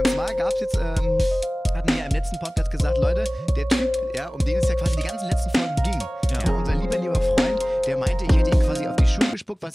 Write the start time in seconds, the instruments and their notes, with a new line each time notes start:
Already playing: 808-style bass F1, harp C5
0.05 harp A#4, finger snap, snare, closed hi-hat
0.28 harp C5, closed hi-hat
0.51 closed hi-hat
0.74 808-style bass F1, harp A#4, closed hi-hat
0.97 808-style bass F1, harp C5, closed hi-hat
1.19 808-style bass F1, open hi-hat
1.31 harp D#5
1.42 harp F5, closed hi-hat
1.65 808-style bass F1, harp D#5, closed hi-hat
1.88 harp F5, finger snap, snare, closed hi-hat
2.11 808-style bass F1, harp F5, closed hi-hat
2.34 closed hi-hat
2.45 closed hi-hat
2.57 808-style bass F1, harp D#5, closed hi-hat
2.80 808-style bass A#1, harp C5, closed hi-hat
3.03 808-style bass A#1
3.14 harp C#5
3.26 harp C#5, closed hi-hat
3.37 808-style bass F3
3.48 808-style bass A#1, harp C#5, closed hi-hat
3.71 harp C5, finger snap, snare, closed hi-hat
3.94 harp C#5, closed hi-hat
4.17 closed hi-hat
4.40 808-style bass A#1, harp C5, closed hi-hat
4.63 808-style bass A#1, harp C#5, closed hi-hat
4.86 808-style bass A#1, closed hi-hat, open hi-hat
4.93 harp D#5, closed hi-hat
5.01 closed hi-hat
5.09 harp F5, closed hi-hat
5.31 808-style bass A#1, harp D#5, closed hi-hat
5.54 harp F5, finger snap, snare, closed hi-hat
5.77 808-style bass A#1, harp A#4, closed hi-hat
5.85 closed hi-hat
5.93 closed hi-hat
6.00 harp C#5, closed hi-hat
6.23 808-style bass A#1, closed hi-hat
6.29 closed hi-hat
6.35 closed hi-hat
6.40 grand piano F3, closed hi-hat
6.46 808-style bass F1, grand piano C4 G#4, harp A#4, closed hi-hat
6.69 808-style bass D#1
6.81 harp C5
6.92 harp C5, closed hi-hat
7.14 808-style bass F1, harp C5, closed hi-hat
7.38 harp A#4, finger snap, snare, closed hi-hat
7.60 harp C5, closed hi-hat
7.83 closed hi-hat
8.06 808-style bass F1, harp A#4, closed hi-hat
8.27 grand piano F3 C4, harp C5, kick, closed hi-hat
8.32 grand piano D#4
8.52 kick, open hi-hat
8.64 harp D#5
8.75 harp F5, closed hi-hat
8.98 harp D#5, kick, closed hi-hat
9.21 harp F5, finger snap, snare, closed hi-hat